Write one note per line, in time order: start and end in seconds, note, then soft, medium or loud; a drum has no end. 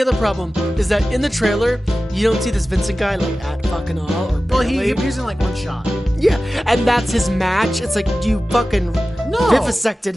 0.11 0.30 C2 medium
0.11 0.39 E4 loud
0.11 0.39 G4 medium
0.11 0.39 C5 loud
0.11 kick medium
0.11 snare loud
0.11 closed hi-hat medium
0.11 tambourine medium
0.33 0.52 D2 medium
0.33 closed hi-hat medium
0.54 0.74 E2 medium
0.54 0.67 E4 medium
0.54 0.83 E4 medium
0.54 0.83 G4 medium
0.54 0.68 G4 medium
0.54 0.83 C5 medium
0.54 0.68 C5 medium
0.54 snare loud
0.54 closed hi-hat medium
0.54 tambourine medium
0.77 0.95 D2 medium
0.77 kick medium
0.77 closed hi-hat medium
0.99 1.26 C2 medium
0.99 1.27 E4 medium
0.99 1.28 G4 medium
0.99 1.28 C5 medium
0.99 kick medium
0.99 snare medium
0.99 closed hi-hat medium
0.99 tambourine medium
1.21 closed hi-hat medium
1.32 1.42 A1 medium
1.43 1.61 G1 medium
1.43 1.55 E4 medium
1.43 1.71 E4 medium
1.43 1.56 G4 medium
1.43 1.71 G4 medium
1.43 1.56 C5 medium
1.43 1.72 C5 medium
1.43 snare loud
1.43 closed hi-hat medium
1.43 tambourine medium
1.65 1.83 G#1 medium
1.65 snare soft
1.65 closed hi-hat medium
1.87 2.06 A1 medium
1.87 2.15 E4 medium
1.87 2.15 A4 medium
1.87 2.16 C5 loud
1.87 kick medium
1.87 snare loud
1.87 closed hi-hat medium
1.87 tambourine medium
2.09 2.46 B1 medium
2.09 closed hi-hat medium
2.31 2.43 E4 medium
2.31 2.59 E4 medium
2.31 2.43 A4 medium
2.31 2.59 A4 medium
2.31 2.44 C5 medium
2.31 2.60 C5 medium
2.31 snare loud
2.31 closed hi-hat medium
2.31 tambourine medium
2.53 2.71 C2 medium
2.53 kick medium
2.53 closed hi-hat medium
2.75 3.03 B1 medium
2.75 2.98 E4 medium
2.75 2.98 A4 medium
2.75 2.98 C5 medium
2.75 kick medium
2.75 snare loud
2.75 closed hi-hat medium
2.75 tambourine medium
2.97 3.20 G4 medium
2.97 3.19 E5 medium
2.97 closed hi-hat medium
3.09 3.18 A1 medium
3.20 3.38 C2 medium
3.20 3.32 E4 medium
3.20 3.32 A4 medium
3.20 3.32 C5 medium
3.20 3.42 D5 medium
3.20 snare loud
3.20 closed hi-hat medium
3.20 tambourine medium
3.42 3.60 C#2 medium
3.42 3.85 E4 medium
3.42 3.64 C5 medium
3.42 closed hi-hat medium
3.63 3.82 D2 loud
3.63 3.92 D4 loud
3.63 3.92 F#4 medium
3.63 3.92 C5 loud
3.63 kick loud
3.63 snare loud
3.63 closed hi-hat medium
3.63 tambourine medium
3.85 4.04 E2 medium
3.85 closed hi-hat medium
4.07 4.26 F#2 medium
4.07 4.19 D4 medium
4.07 4.36 D4 medium
4.07 4.20 F#4 medium
4.07 4.36 F#4 medium
4.07 4.36 B4 medium
4.07 4.20 C5 medium
4.07 snare loud
4.07 closed hi-hat medium
4.07 tambourine loud
4.29 4.47 E2 medium
4.29 kick medium
4.29 closed hi-hat medium
4.52 4.79 D2 medium
4.52 4.79 D4 medium
4.52 4.79 F#4 medium
4.52 4.79 C5 medium
4.52 kick medium
4.52 snare loud
4.52 closed hi-hat medium
4.52 tambourine medium
4.74 closed hi-hat medium
4.85 4.94 B1 medium
4.96 5.23 C2 medium
4.96 5.08 D4 medium
4.96 5.08 F#4 medium
4.96 5.18 C5 soft
4.96 5.08 C5 medium
4.96 5.17 A5 medium
4.96 snare loud
4.96 closed hi-hat medium
4.96 tambourine medium
5.18 5.61 F#4 medium
5.18 5.60 D5 medium
5.18 closed hi-hat medium
5.29 5.38 D2 medium
5.39 5.59 G1 medium
5.39 5.67 D4 loud
5.39 5.68 G4 medium
5.39 5.68 B4 loud
5.39 kick loud
5.39 snare loud
5.39 closed hi-hat medium
5.39 tambourine medium
5.63 5.80 A1 medium
5.63 closed hi-hat medium
5.84 6.02 B1 medium
5.84 6.12 D4 medium
5.84 5.97 D4 medium
5.84 6.12 G4 medium
5.84 5.97 G4 medium
5.84 6.12 B4 medium
5.84 5.97 B4 medium
5.84 snare loud
5.84 closed hi-hat medium
5.84 tambourine loud
6.06 6.24 A1 medium
6.06 kick medium
6.06 closed hi-hat medium
6.28 6.56 G1 medium
6.28 6.56 D4 medium
6.28 6.56 G4 medium
6.28 6.57 B4 medium
6.28 kick loud
6.28 snare loud
6.28 closed hi-hat medium
6.28 tambourine medium
6.51 closed hi-hat medium
6.63 6.71 E1 medium
6.73 6.91 A#1 medium
6.73 6.85 D4 medium
6.73 7.00 D4 medium
6.73 7.00 G4 medium
6.73 6.85 G4 medium
6.73 7.01 B4 medium
6.73 6.85 B4 medium
6.73 snare medium
6.73 tambourine medium
6.96 7.14 B1 medium
6.96 snare medium
7.08 snare medium
7.17 7.36 C2 medium
7.17 7.45 E4 medium
7.17 7.45 G4 medium
7.17 7.45 C5 medium
7.17 7.86 C5 medium
7.17 kick loud
7.17 snare loud
7.17 closed hi-hat medium
7.17 tambourine medium
7.40 7.58 D2 medium
7.40 closed hi-hat medium
7.51 closed hi-hat soft
7.62 7.80 E2 medium
7.62 7.73 E4 medium
7.62 7.89 E4 medium
7.62 7.74 G4 medium
7.62 7.90 G4 medium
7.62 7.74 C5 medium
7.62 7.90 C5 medium
7.62 snare loud
7.62 closed hi-hat medium
7.62 tambourine medium
7.84 8.03 D2 medium
7.84 8.07 D5 medium
7.84 closed hi-hat medium
8.06 8.33 C2 medium
8.06 8.19 E4 medium
8.06 8.20 G4 medium
8.06 8.20 C5 medium
8.06 8.98 C5 medium
8.06 kick medium
8.06 snare medium
8.06 closed hi-hat medium
8.06 tambourine medium
8.28 8.42 E4 medium
8.28 8.42 G4 medium
8.28 8.42 C5 medium
8.28 kick medium
8.28 closed hi-hat medium
8.40 8.48 A1 medium
8.50 8.68 G1 medium
8.50 8.62 E4 medium
8.50 8.78 E4 medium
8.50 8.62 G4 medium
8.50 8.78 G4 medium
8.50 8.62 C5 medium
8.50 8.78 C5 medium
8.50 snare medium
8.50 closed hi-hat medium
8.50 tambourine medium
8.72 8.90 G#1 medium
8.72 kick medium
8.72 snare soft
8.72 closed hi-hat medium
8.93 9.13 A1 medium
8.93 9.21 E4 medium
8.93 9.22 A4 medium
8.93 9.21 C5 medium
8.93 9.02 E5 loud
8.93 kick loud
8.93 snare loud
8.93 closed hi-hat medium
8.93 tambourine medium
9.17 9.35 B1 medium
9.17 9.40 E5 medium
9.17 closed hi-hat medium
9.38 9.57 C2 medium
9.38 9.66 E4 medium
9.38 9.51 E4 medium
9.38 9.66 A4 medium
9.38 9.51 A4 medium
9.38 9.66 C5 medium
9.38 9.51 C5 medium
9.38 9.73 A5 medium
9.38 snare loud
9.38 closed hi-hat medium
9.38 tambourine medium
9.60 9.73 B1 medium
9.60 closed hi-hat medium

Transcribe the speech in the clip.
other problem is that in the trailer you don't see this Vincent guy like at fucking all or well, barely. he, he appears in like one shot. yeah, and that's his match. It's like you fucking No, vivisected